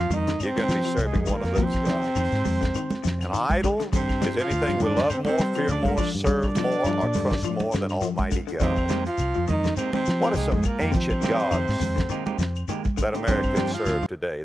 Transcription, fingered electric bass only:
0, 0, Header, 1, 2, 480
1, 0, Start_track
1, 0, Tempo, 585938
1, 1288, Time_signature, 4, 2, 24, 8
1, 11520, End_track
2, 0, Start_track
2, 0, Title_t, "Fingered electric bass"
2, 0, Program_c, 0, 33
2, 82, Note_on_c, 0, 41, 80
2, 276, Note_off_c, 0, 41, 0
2, 562, Note_on_c, 0, 53, 96
2, 671, Note_off_c, 0, 53, 0
2, 800, Note_on_c, 0, 36, 98
2, 910, Note_off_c, 0, 36, 0
2, 945, Note_on_c, 0, 41, 86
2, 1029, Note_off_c, 0, 41, 0
2, 1179, Note_on_c, 0, 41, 77
2, 1266, Note_off_c, 0, 41, 0
2, 1295, Note_on_c, 0, 53, 95
2, 1679, Note_off_c, 0, 53, 0
2, 1776, Note_on_c, 0, 41, 86
2, 1880, Note_off_c, 0, 41, 0
2, 1904, Note_on_c, 0, 44, 93
2, 1989, Note_off_c, 0, 44, 0
2, 2023, Note_on_c, 0, 41, 86
2, 2210, Note_off_c, 0, 41, 0
2, 2496, Note_on_c, 0, 41, 91
2, 2687, Note_off_c, 0, 41, 0
2, 3222, Note_on_c, 0, 43, 102
2, 3603, Note_off_c, 0, 43, 0
2, 3704, Note_on_c, 0, 38, 92
2, 3805, Note_off_c, 0, 38, 0
2, 3838, Note_on_c, 0, 43, 90
2, 3918, Note_off_c, 0, 43, 0
2, 3937, Note_on_c, 0, 43, 84
2, 4127, Note_off_c, 0, 43, 0
2, 4419, Note_on_c, 0, 55, 96
2, 4522, Note_off_c, 0, 55, 0
2, 4661, Note_on_c, 0, 38, 94
2, 4764, Note_off_c, 0, 38, 0
2, 4789, Note_on_c, 0, 43, 84
2, 4872, Note_off_c, 0, 43, 0
2, 5036, Note_on_c, 0, 43, 76
2, 5117, Note_off_c, 0, 43, 0
2, 5140, Note_on_c, 0, 55, 88
2, 5521, Note_off_c, 0, 55, 0
2, 5621, Note_on_c, 0, 43, 86
2, 5724, Note_off_c, 0, 43, 0
2, 5757, Note_on_c, 0, 46, 81
2, 5837, Note_off_c, 0, 46, 0
2, 5861, Note_on_c, 0, 43, 92
2, 6049, Note_off_c, 0, 43, 0
2, 6342, Note_on_c, 0, 43, 94
2, 6530, Note_off_c, 0, 43, 0
2, 7055, Note_on_c, 0, 41, 100
2, 7438, Note_off_c, 0, 41, 0
2, 7534, Note_on_c, 0, 36, 85
2, 7638, Note_off_c, 0, 36, 0
2, 7678, Note_on_c, 0, 41, 82
2, 7757, Note_off_c, 0, 41, 0
2, 7783, Note_on_c, 0, 41, 83
2, 7969, Note_off_c, 0, 41, 0
2, 8255, Note_on_c, 0, 53, 89
2, 8358, Note_off_c, 0, 53, 0
2, 8491, Note_on_c, 0, 36, 87
2, 8597, Note_off_c, 0, 36, 0
2, 8622, Note_on_c, 0, 41, 83
2, 8707, Note_off_c, 0, 41, 0
2, 8862, Note_on_c, 0, 41, 76
2, 8946, Note_off_c, 0, 41, 0
2, 8967, Note_on_c, 0, 53, 90
2, 9352, Note_off_c, 0, 53, 0
2, 9445, Note_on_c, 0, 41, 87
2, 9553, Note_off_c, 0, 41, 0
2, 9575, Note_on_c, 0, 44, 94
2, 9662, Note_off_c, 0, 44, 0
2, 9667, Note_on_c, 0, 41, 79
2, 9868, Note_off_c, 0, 41, 0
2, 10144, Note_on_c, 0, 41, 93
2, 10346, Note_off_c, 0, 41, 0
2, 10882, Note_on_c, 0, 43, 108
2, 11270, Note_off_c, 0, 43, 0
2, 11360, Note_on_c, 0, 38, 93
2, 11470, Note_off_c, 0, 38, 0
2, 11488, Note_on_c, 0, 43, 89
2, 11520, Note_off_c, 0, 43, 0
2, 11520, End_track
0, 0, End_of_file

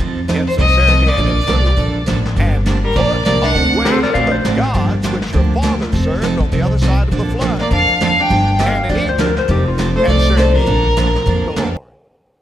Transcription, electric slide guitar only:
0, 0, Header, 1, 2, 480
1, 0, Start_track
1, 0, Key_signature, -2, "major"
1, 0, Tempo, 296589
1, 1913, Time_signature, 4, 2, 24, 8
1, 19047, End_track
2, 0, Start_track
2, 0, Title_t, "Electric slide guitar"
2, 0, Program_c, 0, 29
2, 6230, Note_on_c, 0, 69, 70
2, 6238, Note_on_c, 0, 72, 76
2, 6514, Note_off_c, 0, 69, 0
2, 6518, Note_off_c, 0, 72, 0
2, 6520, Note_on_c, 0, 70, 72
2, 6527, Note_on_c, 0, 74, 83
2, 6673, Note_off_c, 0, 74, 0
2, 6693, Note_on_c, 0, 74, 81
2, 6705, Note_on_c, 0, 77, 90
2, 6716, Note_off_c, 0, 70, 0
2, 6984, Note_on_c, 0, 72, 99
2, 6991, Note_off_c, 0, 77, 0
2, 6994, Note_off_c, 0, 74, 0
2, 7181, Note_off_c, 0, 72, 0
2, 13911, Note_on_c, 0, 77, 93
2, 14379, Note_off_c, 0, 77, 0
2, 14401, Note_on_c, 0, 74, 78
2, 14678, Note_off_c, 0, 74, 0
2, 14709, Note_on_c, 0, 72, 79
2, 14883, Note_off_c, 0, 72, 0
2, 14899, Note_on_c, 0, 70, 79
2, 15167, Note_off_c, 0, 70, 0
2, 15187, Note_on_c, 0, 72, 84
2, 15362, Note_off_c, 0, 72, 0
2, 15392, Note_on_c, 0, 67, 83
2, 15654, Note_off_c, 0, 67, 0
2, 15664, Note_on_c, 0, 65, 83
2, 15980, Note_off_c, 0, 65, 0
2, 19047, End_track
0, 0, End_of_file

